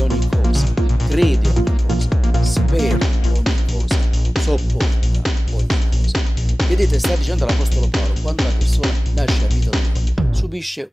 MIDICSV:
0, 0, Header, 1, 5, 480
1, 0, Start_track
1, 0, Tempo, 447761
1, 1311, Time_signature, 4, 2, 24, 8
1, 11701, End_track
2, 0, Start_track
2, 0, Title_t, "Synth stab"
2, 0, Program_c, 0, 62
2, 110, Note_on_c, 0, 53, 84
2, 110, Note_on_c, 0, 58, 76
2, 111, Note_on_c, 0, 65, 88
2, 201, Note_off_c, 0, 53, 0
2, 201, Note_off_c, 0, 58, 0
2, 201, Note_off_c, 0, 65, 0
2, 475, Note_on_c, 0, 58, 69
2, 475, Note_on_c, 0, 65, 87
2, 476, Note_on_c, 0, 53, 74
2, 610, Note_off_c, 0, 53, 0
2, 610, Note_off_c, 0, 58, 0
2, 610, Note_off_c, 0, 65, 0
2, 831, Note_on_c, 0, 53, 78
2, 831, Note_on_c, 0, 58, 71
2, 831, Note_on_c, 0, 65, 88
2, 921, Note_off_c, 0, 53, 0
2, 921, Note_off_c, 0, 58, 0
2, 921, Note_off_c, 0, 65, 0
2, 1311, Note_on_c, 0, 53, 89
2, 1311, Note_on_c, 0, 58, 84
2, 1311, Note_on_c, 0, 65, 96
2, 1401, Note_off_c, 0, 53, 0
2, 1401, Note_off_c, 0, 58, 0
2, 1401, Note_off_c, 0, 65, 0
2, 1676, Note_on_c, 0, 53, 82
2, 1676, Note_on_c, 0, 58, 76
2, 1676, Note_on_c, 0, 65, 89
2, 2003, Note_off_c, 0, 53, 0
2, 2003, Note_off_c, 0, 58, 0
2, 2003, Note_off_c, 0, 65, 0
2, 2031, Note_on_c, 0, 53, 84
2, 2031, Note_on_c, 0, 58, 78
2, 2031, Note_on_c, 0, 65, 93
2, 2121, Note_off_c, 0, 53, 0
2, 2121, Note_off_c, 0, 58, 0
2, 2121, Note_off_c, 0, 65, 0
2, 2396, Note_on_c, 0, 53, 77
2, 2396, Note_on_c, 0, 58, 71
2, 2396, Note_on_c, 0, 65, 85
2, 2488, Note_off_c, 0, 53, 0
2, 2488, Note_off_c, 0, 58, 0
2, 2488, Note_off_c, 0, 65, 0
2, 2511, Note_on_c, 0, 53, 91
2, 2511, Note_on_c, 0, 58, 85
2, 2511, Note_on_c, 0, 65, 107
2, 2654, Note_off_c, 0, 53, 0
2, 2654, Note_off_c, 0, 58, 0
2, 2654, Note_off_c, 0, 65, 0
2, 2751, Note_on_c, 0, 53, 89
2, 2751, Note_on_c, 0, 58, 82
2, 2751, Note_on_c, 0, 65, 102
2, 2841, Note_off_c, 0, 53, 0
2, 2841, Note_off_c, 0, 58, 0
2, 2841, Note_off_c, 0, 65, 0
2, 3115, Note_on_c, 0, 53, 74
2, 3115, Note_on_c, 0, 58, 68
2, 3115, Note_on_c, 0, 65, 84
2, 3199, Note_off_c, 0, 53, 0
2, 3199, Note_off_c, 0, 58, 0
2, 3199, Note_off_c, 0, 65, 0
2, 11701, End_track
3, 0, Start_track
3, 0, Title_t, "Acid bass"
3, 0, Program_c, 1, 38
3, 110, Note_on_c, 1, 46, 83
3, 152, Note_off_c, 1, 46, 0
3, 475, Note_on_c, 1, 58, 100
3, 539, Note_off_c, 1, 58, 0
3, 590, Note_on_c, 1, 49, 103
3, 693, Note_off_c, 1, 49, 0
3, 830, Note_on_c, 1, 58, 85
3, 934, Note_off_c, 1, 58, 0
3, 955, Note_on_c, 1, 46, 107
3, 1019, Note_off_c, 1, 46, 0
3, 1071, Note_on_c, 1, 46, 80
3, 1140, Note_off_c, 1, 46, 0
3, 1311, Note_on_c, 1, 46, 99
3, 1352, Note_off_c, 1, 46, 0
3, 1551, Note_on_c, 1, 51, 76
3, 1620, Note_off_c, 1, 51, 0
3, 1676, Note_on_c, 1, 44, 74
3, 1714, Note_off_c, 1, 44, 0
3, 1792, Note_on_c, 1, 58, 83
3, 1894, Note_off_c, 1, 58, 0
3, 2032, Note_on_c, 1, 46, 81
3, 2072, Note_off_c, 1, 46, 0
3, 2397, Note_on_c, 1, 58, 105
3, 2459, Note_off_c, 1, 58, 0
3, 2512, Note_on_c, 1, 46, 74
3, 2615, Note_off_c, 1, 46, 0
3, 2752, Note_on_c, 1, 46, 84
3, 2854, Note_off_c, 1, 46, 0
3, 2877, Note_on_c, 1, 49, 81
3, 2940, Note_off_c, 1, 49, 0
3, 2992, Note_on_c, 1, 58, 100
3, 3117, Note_on_c, 1, 46, 77
3, 3133, Note_off_c, 1, 58, 0
3, 3180, Note_off_c, 1, 46, 0
3, 11701, End_track
4, 0, Start_track
4, 0, Title_t, "Detuned saw bass"
4, 0, Program_c, 2, 39
4, 111, Note_on_c, 2, 34, 90
4, 292, Note_off_c, 2, 34, 0
4, 591, Note_on_c, 2, 34, 110
4, 772, Note_off_c, 2, 34, 0
4, 1071, Note_on_c, 2, 34, 91
4, 1252, Note_off_c, 2, 34, 0
4, 1552, Note_on_c, 2, 34, 99
4, 1733, Note_off_c, 2, 34, 0
4, 2032, Note_on_c, 2, 34, 88
4, 2213, Note_off_c, 2, 34, 0
4, 2512, Note_on_c, 2, 34, 108
4, 2692, Note_off_c, 2, 34, 0
4, 2991, Note_on_c, 2, 34, 90
4, 3172, Note_off_c, 2, 34, 0
4, 3471, Note_on_c, 2, 34, 98
4, 3652, Note_off_c, 2, 34, 0
4, 3951, Note_on_c, 2, 34, 90
4, 4132, Note_off_c, 2, 34, 0
4, 4431, Note_on_c, 2, 34, 106
4, 4612, Note_off_c, 2, 34, 0
4, 4912, Note_on_c, 2, 34, 91
4, 5092, Note_off_c, 2, 34, 0
4, 5391, Note_on_c, 2, 34, 101
4, 5572, Note_off_c, 2, 34, 0
4, 5871, Note_on_c, 2, 34, 92
4, 6052, Note_off_c, 2, 34, 0
4, 6351, Note_on_c, 2, 34, 107
4, 6532, Note_off_c, 2, 34, 0
4, 6831, Note_on_c, 2, 34, 91
4, 7012, Note_off_c, 2, 34, 0
4, 7311, Note_on_c, 2, 34, 100
4, 7492, Note_off_c, 2, 34, 0
4, 7791, Note_on_c, 2, 34, 92
4, 7972, Note_off_c, 2, 34, 0
4, 8271, Note_on_c, 2, 34, 105
4, 8452, Note_off_c, 2, 34, 0
4, 8750, Note_on_c, 2, 34, 91
4, 8932, Note_off_c, 2, 34, 0
4, 9231, Note_on_c, 2, 34, 100
4, 9412, Note_off_c, 2, 34, 0
4, 9711, Note_on_c, 2, 34, 88
4, 9892, Note_off_c, 2, 34, 0
4, 10191, Note_on_c, 2, 34, 85
4, 10372, Note_off_c, 2, 34, 0
4, 10672, Note_on_c, 2, 34, 103
4, 10853, Note_off_c, 2, 34, 0
4, 10911, Note_on_c, 2, 34, 97
4, 11134, Note_off_c, 2, 34, 0
4, 11701, End_track
5, 0, Start_track
5, 0, Title_t, "Drums"
5, 112, Note_on_c, 9, 46, 98
5, 219, Note_off_c, 9, 46, 0
5, 237, Note_on_c, 9, 42, 69
5, 344, Note_off_c, 9, 42, 0
5, 350, Note_on_c, 9, 36, 127
5, 352, Note_on_c, 9, 42, 67
5, 458, Note_off_c, 9, 36, 0
5, 459, Note_off_c, 9, 42, 0
5, 476, Note_on_c, 9, 42, 68
5, 583, Note_off_c, 9, 42, 0
5, 592, Note_on_c, 9, 46, 116
5, 699, Note_off_c, 9, 46, 0
5, 716, Note_on_c, 9, 42, 66
5, 823, Note_off_c, 9, 42, 0
5, 830, Note_on_c, 9, 36, 123
5, 831, Note_on_c, 9, 42, 70
5, 938, Note_off_c, 9, 36, 0
5, 939, Note_off_c, 9, 42, 0
5, 957, Note_on_c, 9, 42, 69
5, 1064, Note_off_c, 9, 42, 0
5, 1071, Note_on_c, 9, 46, 98
5, 1178, Note_off_c, 9, 46, 0
5, 1197, Note_on_c, 9, 42, 70
5, 1304, Note_off_c, 9, 42, 0
5, 1311, Note_on_c, 9, 36, 123
5, 1311, Note_on_c, 9, 42, 65
5, 1418, Note_off_c, 9, 36, 0
5, 1418, Note_off_c, 9, 42, 0
5, 1437, Note_on_c, 9, 42, 65
5, 1544, Note_off_c, 9, 42, 0
5, 1552, Note_on_c, 9, 46, 103
5, 1659, Note_off_c, 9, 46, 0
5, 1677, Note_on_c, 9, 42, 68
5, 1784, Note_off_c, 9, 42, 0
5, 1791, Note_on_c, 9, 36, 120
5, 1792, Note_on_c, 9, 42, 68
5, 1898, Note_off_c, 9, 36, 0
5, 1899, Note_off_c, 9, 42, 0
5, 1917, Note_on_c, 9, 42, 67
5, 2024, Note_off_c, 9, 42, 0
5, 2032, Note_on_c, 9, 46, 93
5, 2139, Note_off_c, 9, 46, 0
5, 2157, Note_on_c, 9, 42, 67
5, 2265, Note_off_c, 9, 42, 0
5, 2271, Note_on_c, 9, 36, 127
5, 2273, Note_on_c, 9, 42, 59
5, 2378, Note_off_c, 9, 36, 0
5, 2380, Note_off_c, 9, 42, 0
5, 2398, Note_on_c, 9, 42, 65
5, 2505, Note_off_c, 9, 42, 0
5, 2512, Note_on_c, 9, 46, 117
5, 2619, Note_off_c, 9, 46, 0
5, 2638, Note_on_c, 9, 42, 66
5, 2745, Note_off_c, 9, 42, 0
5, 2751, Note_on_c, 9, 36, 125
5, 2753, Note_on_c, 9, 42, 64
5, 2858, Note_off_c, 9, 36, 0
5, 2860, Note_off_c, 9, 42, 0
5, 2877, Note_on_c, 9, 42, 65
5, 2984, Note_off_c, 9, 42, 0
5, 2992, Note_on_c, 9, 46, 97
5, 3099, Note_off_c, 9, 46, 0
5, 3117, Note_on_c, 9, 42, 65
5, 3224, Note_off_c, 9, 42, 0
5, 3231, Note_on_c, 9, 36, 119
5, 3232, Note_on_c, 9, 38, 112
5, 3232, Note_on_c, 9, 42, 64
5, 3338, Note_off_c, 9, 36, 0
5, 3340, Note_off_c, 9, 38, 0
5, 3340, Note_off_c, 9, 42, 0
5, 3357, Note_on_c, 9, 42, 63
5, 3464, Note_off_c, 9, 42, 0
5, 3472, Note_on_c, 9, 46, 99
5, 3579, Note_off_c, 9, 46, 0
5, 3597, Note_on_c, 9, 42, 68
5, 3704, Note_off_c, 9, 42, 0
5, 3711, Note_on_c, 9, 36, 117
5, 3712, Note_on_c, 9, 38, 115
5, 3712, Note_on_c, 9, 42, 65
5, 3818, Note_off_c, 9, 36, 0
5, 3819, Note_off_c, 9, 38, 0
5, 3819, Note_off_c, 9, 42, 0
5, 3837, Note_on_c, 9, 42, 67
5, 3944, Note_off_c, 9, 42, 0
5, 3952, Note_on_c, 9, 46, 90
5, 4059, Note_off_c, 9, 46, 0
5, 4077, Note_on_c, 9, 42, 62
5, 4185, Note_off_c, 9, 42, 0
5, 4191, Note_on_c, 9, 36, 126
5, 4192, Note_on_c, 9, 38, 110
5, 4192, Note_on_c, 9, 42, 60
5, 4298, Note_off_c, 9, 36, 0
5, 4299, Note_off_c, 9, 38, 0
5, 4299, Note_off_c, 9, 42, 0
5, 4317, Note_on_c, 9, 42, 65
5, 4424, Note_off_c, 9, 42, 0
5, 4432, Note_on_c, 9, 46, 110
5, 4539, Note_off_c, 9, 46, 0
5, 4557, Note_on_c, 9, 42, 65
5, 4664, Note_off_c, 9, 42, 0
5, 4671, Note_on_c, 9, 36, 121
5, 4671, Note_on_c, 9, 38, 111
5, 4671, Note_on_c, 9, 42, 63
5, 4778, Note_off_c, 9, 36, 0
5, 4779, Note_off_c, 9, 38, 0
5, 4779, Note_off_c, 9, 42, 0
5, 4797, Note_on_c, 9, 42, 60
5, 4904, Note_off_c, 9, 42, 0
5, 4911, Note_on_c, 9, 46, 96
5, 5018, Note_off_c, 9, 46, 0
5, 5036, Note_on_c, 9, 42, 63
5, 5144, Note_off_c, 9, 42, 0
5, 5151, Note_on_c, 9, 36, 112
5, 5151, Note_on_c, 9, 38, 109
5, 5151, Note_on_c, 9, 42, 61
5, 5258, Note_off_c, 9, 36, 0
5, 5258, Note_off_c, 9, 38, 0
5, 5258, Note_off_c, 9, 42, 0
5, 5276, Note_on_c, 9, 42, 62
5, 5383, Note_off_c, 9, 42, 0
5, 5391, Note_on_c, 9, 46, 99
5, 5498, Note_off_c, 9, 46, 0
5, 5516, Note_on_c, 9, 42, 64
5, 5624, Note_off_c, 9, 42, 0
5, 5631, Note_on_c, 9, 36, 110
5, 5631, Note_on_c, 9, 38, 114
5, 5631, Note_on_c, 9, 42, 65
5, 5738, Note_off_c, 9, 36, 0
5, 5738, Note_off_c, 9, 38, 0
5, 5738, Note_off_c, 9, 42, 0
5, 5756, Note_on_c, 9, 42, 62
5, 5864, Note_off_c, 9, 42, 0
5, 5871, Note_on_c, 9, 46, 91
5, 5979, Note_off_c, 9, 46, 0
5, 5996, Note_on_c, 9, 42, 61
5, 6104, Note_off_c, 9, 42, 0
5, 6111, Note_on_c, 9, 36, 114
5, 6112, Note_on_c, 9, 38, 116
5, 6112, Note_on_c, 9, 42, 63
5, 6218, Note_off_c, 9, 36, 0
5, 6219, Note_off_c, 9, 38, 0
5, 6219, Note_off_c, 9, 42, 0
5, 6236, Note_on_c, 9, 42, 67
5, 6343, Note_off_c, 9, 42, 0
5, 6351, Note_on_c, 9, 46, 106
5, 6458, Note_off_c, 9, 46, 0
5, 6477, Note_on_c, 9, 42, 63
5, 6584, Note_off_c, 9, 42, 0
5, 6591, Note_on_c, 9, 36, 113
5, 6591, Note_on_c, 9, 38, 118
5, 6591, Note_on_c, 9, 42, 63
5, 6698, Note_off_c, 9, 36, 0
5, 6699, Note_off_c, 9, 38, 0
5, 6699, Note_off_c, 9, 42, 0
5, 6717, Note_on_c, 9, 42, 64
5, 6824, Note_off_c, 9, 42, 0
5, 6831, Note_on_c, 9, 46, 91
5, 6938, Note_off_c, 9, 46, 0
5, 6956, Note_on_c, 9, 42, 67
5, 7064, Note_off_c, 9, 42, 0
5, 7071, Note_on_c, 9, 36, 114
5, 7071, Note_on_c, 9, 38, 117
5, 7071, Note_on_c, 9, 42, 61
5, 7178, Note_off_c, 9, 36, 0
5, 7178, Note_off_c, 9, 38, 0
5, 7178, Note_off_c, 9, 42, 0
5, 7196, Note_on_c, 9, 42, 65
5, 7304, Note_off_c, 9, 42, 0
5, 7311, Note_on_c, 9, 46, 97
5, 7418, Note_off_c, 9, 46, 0
5, 7436, Note_on_c, 9, 42, 68
5, 7543, Note_off_c, 9, 42, 0
5, 7551, Note_on_c, 9, 36, 110
5, 7551, Note_on_c, 9, 38, 125
5, 7551, Note_on_c, 9, 42, 68
5, 7658, Note_off_c, 9, 36, 0
5, 7658, Note_off_c, 9, 38, 0
5, 7658, Note_off_c, 9, 42, 0
5, 7676, Note_on_c, 9, 42, 68
5, 7783, Note_off_c, 9, 42, 0
5, 7791, Note_on_c, 9, 46, 90
5, 7898, Note_off_c, 9, 46, 0
5, 7916, Note_on_c, 9, 42, 61
5, 8024, Note_off_c, 9, 42, 0
5, 8030, Note_on_c, 9, 36, 113
5, 8031, Note_on_c, 9, 38, 115
5, 8031, Note_on_c, 9, 42, 66
5, 8138, Note_off_c, 9, 36, 0
5, 8139, Note_off_c, 9, 38, 0
5, 8139, Note_off_c, 9, 42, 0
5, 8157, Note_on_c, 9, 42, 64
5, 8264, Note_off_c, 9, 42, 0
5, 8271, Note_on_c, 9, 46, 104
5, 8379, Note_off_c, 9, 46, 0
5, 8396, Note_on_c, 9, 42, 64
5, 8503, Note_off_c, 9, 42, 0
5, 8510, Note_on_c, 9, 36, 117
5, 8511, Note_on_c, 9, 38, 121
5, 8511, Note_on_c, 9, 42, 66
5, 8618, Note_off_c, 9, 36, 0
5, 8618, Note_off_c, 9, 38, 0
5, 8618, Note_off_c, 9, 42, 0
5, 8636, Note_on_c, 9, 42, 65
5, 8743, Note_off_c, 9, 42, 0
5, 8751, Note_on_c, 9, 46, 91
5, 8858, Note_off_c, 9, 46, 0
5, 8876, Note_on_c, 9, 42, 65
5, 8983, Note_off_c, 9, 42, 0
5, 8990, Note_on_c, 9, 36, 107
5, 8991, Note_on_c, 9, 38, 124
5, 8991, Note_on_c, 9, 42, 65
5, 9098, Note_off_c, 9, 36, 0
5, 9098, Note_off_c, 9, 38, 0
5, 9098, Note_off_c, 9, 42, 0
5, 9116, Note_on_c, 9, 42, 68
5, 9223, Note_off_c, 9, 42, 0
5, 9231, Note_on_c, 9, 46, 97
5, 9338, Note_off_c, 9, 46, 0
5, 9356, Note_on_c, 9, 42, 69
5, 9464, Note_off_c, 9, 42, 0
5, 9470, Note_on_c, 9, 36, 107
5, 9471, Note_on_c, 9, 38, 127
5, 9471, Note_on_c, 9, 42, 68
5, 9578, Note_off_c, 9, 36, 0
5, 9579, Note_off_c, 9, 38, 0
5, 9579, Note_off_c, 9, 42, 0
5, 9596, Note_on_c, 9, 42, 64
5, 9704, Note_off_c, 9, 42, 0
5, 9711, Note_on_c, 9, 46, 85
5, 9818, Note_off_c, 9, 46, 0
5, 9837, Note_on_c, 9, 42, 65
5, 9944, Note_off_c, 9, 42, 0
5, 9951, Note_on_c, 9, 36, 116
5, 9952, Note_on_c, 9, 38, 121
5, 9952, Note_on_c, 9, 42, 65
5, 10058, Note_off_c, 9, 36, 0
5, 10059, Note_off_c, 9, 38, 0
5, 10059, Note_off_c, 9, 42, 0
5, 10076, Note_on_c, 9, 42, 66
5, 10184, Note_off_c, 9, 42, 0
5, 10191, Note_on_c, 9, 46, 101
5, 10298, Note_off_c, 9, 46, 0
5, 10317, Note_on_c, 9, 42, 68
5, 10424, Note_off_c, 9, 42, 0
5, 10431, Note_on_c, 9, 36, 114
5, 10432, Note_on_c, 9, 38, 125
5, 10432, Note_on_c, 9, 42, 66
5, 10538, Note_off_c, 9, 36, 0
5, 10539, Note_off_c, 9, 38, 0
5, 10539, Note_off_c, 9, 42, 0
5, 10557, Note_on_c, 9, 42, 66
5, 10664, Note_off_c, 9, 42, 0
5, 10671, Note_on_c, 9, 46, 91
5, 10778, Note_off_c, 9, 46, 0
5, 10797, Note_on_c, 9, 42, 70
5, 10904, Note_off_c, 9, 42, 0
5, 10911, Note_on_c, 9, 36, 101
5, 10911, Note_on_c, 9, 43, 97
5, 11018, Note_off_c, 9, 36, 0
5, 11018, Note_off_c, 9, 43, 0
5, 11701, End_track
0, 0, End_of_file